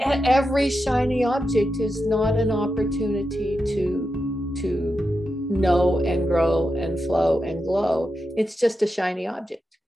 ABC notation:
X:1
M:5/8
L:1/8
Q:1/4=108
K:Db
V:1 name="Vibraphone"
D2 A2 D | ^C2 =A2 C | D2 A2 D | D2 A2 D |
[DFAd]4- [DFAd]- | [DFAd]4- [DFAd] |]
V:2 name="Upright bass" clef=bass
D,,3 A,,, z | =A,,,3 _A,,, z | G,,,3 D,, z | D,,3 A,,, z |
D,,4- D,,- | D,,4- D,, |]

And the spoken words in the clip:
Every shiny object is not an opportunity to to know and grow and flow and glow. It's just a shiny object.